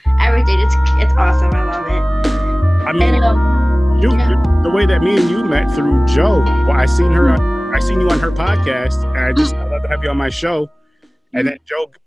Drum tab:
SD |------o-|------o-|------o-|------o-|
BD |----o---|----o---|----o---|----o---|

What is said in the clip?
every day, it's it's awesome. I love it. I mean, And um, shoot, yeah. the, way that me and you met through Joe, I seen her. Mhm. I seen you on her podcast, and I just I love to have you on my show. And then Joe,